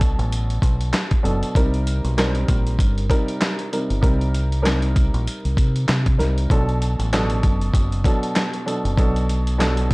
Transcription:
0.00 0.14 B1 loud
0.00 1.13 B2 medium
0.00 1.13 F#3 medium
0.00 1.13 D4 medium
0.00 1.14 A4 loud
0.00 kick loud
0.00 closed hi-hat medium
0.19 0.59 A1 medium
0.19 closed hi-hat medium
0.32 closed hi-hat loud
0.50 closed hi-hat soft
0.62 0.91 B1 medium
0.62 kick medium
0.62 closed hi-hat medium
0.81 closed hi-hat medium
0.93 snare loud
0.93 clap medium
0.93 closed hi-hat medium
1.11 kick medium
1.11 closed hi-hat medium
1.23 1.41 F#1 medium
1.23 1.53 B2 medium
1.23 1.53 F#3 medium
1.23 1.53 D4 medium
1.23 1.53 A4 medium
1.23 closed hi-hat medium
1.43 closed hi-hat medium
1.55 2.00 C2 loud
1.55 2.13 C3 medium
1.55 2.13 G3 medium
1.55 2.13 D#4 medium
1.55 2.13 A#4 loud
1.55 kick loud
1.55 closed hi-hat medium
1.74 closed hi-hat soft
1.87 closed hi-hat medium
2.04 2.45 B1 medium
2.04 closed hi-hat medium
2.17 3.04 G3 medium
2.17 3.04 C4 medium
2.17 3.04 D#4 medium
2.17 3.04 A#4 loud
2.17 snare loud
2.17 clap medium
2.17 closed hi-hat medium
2.35 closed hi-hat medium
2.48 2.77 A#1 medium
2.48 kick loud
2.48 closed hi-hat medium
2.67 closed hi-hat medium
2.79 3.08 G1 loud
2.79 kick medium
2.79 closed hi-hat medium
2.98 closed hi-hat medium
3.10 3.67 C3 medium
3.10 3.68 G3 medium
3.10 3.68 D#4 medium
3.10 3.68 A#4 loud
3.10 kick medium
3.10 closed hi-hat medium
3.28 closed hi-hat medium
3.41 snare loud
3.41 clap medium
3.41 closed hi-hat medium
3.59 closed hi-hat medium
3.72 4.00 C3 medium
3.72 4.00 G3 medium
3.72 4.00 D#4 medium
3.72 4.01 A#4 medium
3.72 closed hi-hat medium
3.90 4.02 G1 medium
3.90 closed hi-hat medium
4.01 5.09 C2 loud
4.01 4.60 C3 loud
4.01 4.60 G3 medium
4.01 4.60 D#4 medium
4.01 4.60 A#4 loud
4.01 kick loud
4.01 closed hi-hat medium
4.21 closed hi-hat soft
4.35 closed hi-hat medium
4.52 closed hi-hat medium
4.62 6.07 C3 medium
4.62 6.07 G3 medium
4.62 6.08 D#4 medium
4.62 6.08 A#4 loud
4.62 clap medium
4.62 closed hi-hat medium
4.67 snare loud
4.82 closed hi-hat medium
4.96 kick loud
4.96 closed hi-hat medium
5.14 5.26 A#1 medium
5.14 closed hi-hat medium
5.27 closed hi-hat loud
5.45 5.57 C2 medium
5.45 closed hi-hat medium
5.57 5.86 C3 medium
5.57 kick medium
5.57 closed hi-hat medium
5.76 closed hi-hat medium
5.88 6.17 C3 medium
5.88 snare loud
5.88 clap medium
5.88 closed hi-hat medium
6.06 kick medium
6.06 closed hi-hat medium
6.18 6.48 C2 medium
6.18 6.47 C3 medium
6.18 6.48 G3 medium
6.18 6.48 D#4 medium
6.18 6.48 A#4 medium
6.18 snare soft
6.18 closed hi-hat medium
6.38 closed hi-hat medium
6.50 6.95 B1 loud
6.50 7.08 B2 medium
6.50 7.08 F#3 medium
6.50 7.08 D4 medium
6.50 7.08 A4 loud
6.50 kick loud
6.50 closed hi-hat medium
6.69 closed hi-hat soft
6.82 closed hi-hat medium
6.99 7.40 A1 medium
6.99 closed hi-hat medium
7.13 7.99 B2 loud
7.13 7.99 F#3 medium
7.13 7.99 D4 medium
7.13 7.99 A4 loud
7.13 snare loud
7.13 clap medium
7.13 closed hi-hat medium
7.30 closed hi-hat medium
7.43 7.72 F#1 medium
7.43 kick loud
7.43 closed hi-hat medium
7.61 closed hi-hat medium
7.74 8.02 F#1 medium
7.74 kick medium
7.74 closed hi-hat medium
7.92 closed hi-hat medium
8.04 8.62 B2 medium
8.04 8.62 F#3 medium
8.04 8.63 D4 medium
8.04 8.63 A4 medium
8.04 kick medium
8.04 closed hi-hat medium
8.23 closed hi-hat medium
8.36 snare loud
8.36 clap medium
8.36 closed hi-hat medium
8.54 closed hi-hat medium
8.66 8.95 B2 medium
8.66 8.95 F#3 medium
8.66 8.95 D4 medium
8.66 8.96 A4 medium
8.66 closed hi-hat medium
8.85 8.97 F#1 medium
8.85 closed hi-hat medium
8.97 9.93 B1 loud
8.97 9.55 B2 medium
8.97 9.56 F#3 medium
8.97 9.56 D4 medium
8.97 9.56 A4 loud
8.97 kick loud
8.97 closed hi-hat medium
9.16 closed hi-hat soft
9.29 closed hi-hat medium
9.47 closed hi-hat medium
9.58 9.93 B2 medium
9.58 9.93 F#3 medium
9.58 9.93 D4 medium
9.58 9.93 A4 loud
9.58 snare loud
9.58 clap medium
9.58 closed hi-hat medium
9.77 closed hi-hat medium

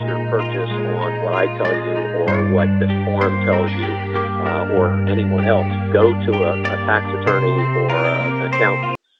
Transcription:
0.00 2.26 A#2 medium
0.00 0.69 G#3 medium
0.00 0.39 F4 medium
0.00 1.64 D#5 medium
0.08 1.00 D#4 medium
0.39 1.32 F4 medium
0.70 1.63 G#3 medium
1.01 1.94 D#4 medium
1.33 2.88 F4 medium
1.64 2.33 G#3 medium
1.64 2.27 D#5 medium
1.95 2.32 D#4 medium
2.27 4.75 G2 medium
2.27 3.21 D5 medium
2.58 3.51 D4 medium
2.89 3.82 G4 medium
3.20 4.13 A#3 medium
3.20 3.52 C5 medium
3.51 3.67 C4 medium
3.51 4.16 A#4 medium
3.67 4.44 D4 soft
3.82 5.38 G4 medium
4.13 5.69 A#3 medium
4.13 4.47 G4 medium
4.45 5.06 D4 medium
4.45 5.67 A#4 medium
4.76 7.26 G2 medium
5.07 6.00 D4 medium
5.38 6.32 G4 medium
5.70 6.63 A#3 medium
6.01 6.94 D4 medium
6.32 7.88 G4 medium
6.63 7.60 A#3 medium
6.63 7.27 D5 medium
6.95 7.32 D4 medium
7.26 8.95 C3 medium
7.26 7.89 C5 medium
7.57 8.51 C4 medium
7.89 8.04 F4 medium
7.89 8.52 A#4 medium
8.04 8.82 G4 medium
8.20 8.95 A#3 medium
8.51 8.95 C4 medium
8.51 8.95 C5 medium
8.83 8.95 F4 medium

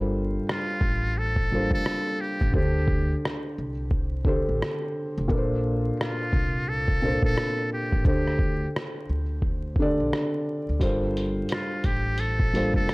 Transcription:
0.00 0.37 G1 loud
0.00 0.94 G3 medium
0.00 0.94 D4 medium
0.00 0.94 F4 medium
0.00 0.95 A4 medium
0.00 0.95 A#4 medium
0.00 0.95 C5 medium
0.49 1.20 F4 medium
0.49 cross-stick loud
0.81 1.68 A1 medium
0.81 kick medium
1.18 1.73 A4 loud
1.36 kick medium
1.52 2.41 G3 medium
1.52 2.42 A#3 medium
1.52 2.41 D4 medium
1.52 2.41 F4 medium
1.52 2.41 A4 medium
1.52 2.42 C5 medium
1.71 1.83 F1 medium
1.71 2.22 A4 loud
1.71 kick medium
1.86 cross-stick loud
2.21 2.54 G4 medium
2.41 2.54 A1 medium
2.41 kick medium
2.52 3.13 D2 loud
2.52 3.70 D3 medium
2.52 3.70 D4 medium
2.52 3.70 G4 medium
2.52 3.19 G4 medium
2.52 3.71 A4 medium
2.52 3.71 C5 medium
2.52 kick loud
2.88 kick loud
3.25 cross-stick loud
3.58 4.44 C2 medium
3.91 kick medium
4.25 5.15 D3 medium
4.25 5.16 D4 medium
4.25 5.16 G4 medium
4.25 5.16 A4 medium
4.25 5.17 C5 medium
4.25 kick medium
4.49 4.59 A1 medium
4.62 cross-stick loud
5.18 5.28 F1 loud
5.28 5.89 A#1 loud
5.28 6.46 A#2 medium
5.28 6.46 A#3 medium
5.28 6.46 D4 medium
5.28 6.47 A4 medium
5.28 5.38 B4 medium
5.28 kick loud
5.38 6.50 C5 medium
6.00 6.70 F4 loud
6.00 cross-stick loud
6.33 7.19 C2 medium
6.33 kick medium
6.69 7.24 A4 loud
6.88 kick medium
7.02 7.92 A#2 medium
7.02 7.92 A#3 medium
7.02 7.92 D4 medium
7.02 7.93 A4 medium
7.02 7.93 C5 medium
7.23 7.34 A#1 medium
7.23 7.68 A4 loud
7.23 kick medium
7.38 cross-stick loud
7.73 8.04 G4 medium
7.92 8.04 A1 medium
7.92 kick medium
8.04 8.65 D2 loud
8.04 9.21 D3 medium
8.04 9.22 D4 medium
8.04 9.22 G4 medium
8.04 8.71 G4 medium
8.04 9.23 A4 medium
8.04 9.23 C5 medium
8.04 kick loud
8.27 cross-stick soft
8.39 kick loud
8.76 cross-stick loud
9.09 9.95 D2 medium
9.42 kick medium
9.76 10.68 D3 medium
9.76 10.68 D4 medium
9.76 kick medium
9.80 10.69 G4 medium
9.80 10.69 A4 medium
9.80 10.69 D5 loud
10.00 10.11 A#1 medium
10.13 cross-stick loud
10.69 10.80 D2 medium
10.80 11.40 G1 loud
10.80 11.97 G3 medium
10.80 11.97 D4 medium
10.80 11.98 F4 medium
10.80 11.98 A4 medium
10.80 11.98 A#4 medium
10.80 11.99 C5 medium
10.80 kick loud
10.80 closed hi-hat medium
11.17 closed hi-hat medium
11.49 11.87 F4 medium
11.49 cross-stick loud
11.49 closed hi-hat medium
11.84 12.71 A1 medium
11.84 12.21 G4 medium
11.84 kick medium
11.84 closed hi-hat medium
12.18 12.75 A4 loud
12.18 closed hi-hat medium
12.40 kick medium
12.53 12.94 G3 medium
12.53 12.94 A#3 medium
12.53 12.94 D4 medium
12.53 12.94 F4 medium
12.53 12.94 A4 medium
12.53 12.94 C5 medium
12.53 closed hi-hat medium
12.74 12.86 F1 medium
12.74 12.94 A4 loud
12.74 kick medium
12.89 cross-stick loud
12.89 closed hi-hat medium

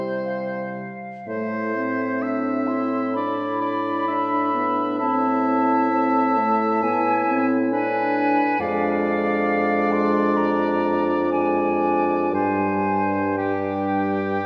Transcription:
0.00 0.94 C3 soft
0.00 0.93 G3 soft
0.00 0.94 E4 soft
0.00 0.93 C5 soft
0.25 1.28 F5 soft
1.27 6.78 A2 soft
1.27 1.77 A3 soft
1.27 2.24 E4 soft
1.27 2.24 C5 soft
1.27 2.68 E5 soft
1.75 3.18 C4 soft
2.22 2.70 D4 soft
2.22 3.15 E5 soft
2.67 3.14 E4 soft
2.67 3.12 C6 soft
3.13 4.08 D4 soft
3.13 4.11 E4 soft
3.13 3.61 D5 soft
3.13 4.96 B5 soft
3.61 4.07 D5 soft
4.08 4.54 D4 soft
4.08 5.02 D4 soft
4.08 4.99 E5 soft
4.55 5.02 B3 soft
4.99 5.92 C4 soft
4.99 6.82 E4 soft
4.99 7.56 E5 soft
4.99 6.84 A5 medium
5.92 6.39 C4 soft
6.37 6.84 A3 soft
6.83 8.43 A2 soft
6.83 7.27 B3 soft
6.83 7.75 E4 soft
6.83 7.45 G#5 medium
7.28 7.74 C4 soft
7.73 8.59 D4 soft
7.73 8.43 D4 soft
7.73 8.58 B4 soft
7.73 8.61 G#5 medium
8.60 12.34 F2 soft
8.60 11.14 G#3 soft
8.60 11.28 D4 soft
8.60 11.28 D5 soft
8.60 9.93 F5 medium
9.92 10.38 C6 medium
10.37 11.30 A#5 medium
11.31 12.33 G#3 soft
11.31 12.31 D4 soft
11.31 12.31 D5 soft
11.31 12.31 G#5 medium
12.31 14.46 G2 soft
12.31 13.36 G3 soft
12.31 13.36 D4 soft
12.31 13.36 C5 soft
12.31 13.38 G#5 soft
13.37 14.41 G3 soft
13.37 14.42 D4 soft
13.37 14.46 G4 soft
13.37 14.46 G5 soft
14.42 14.46 G3 soft

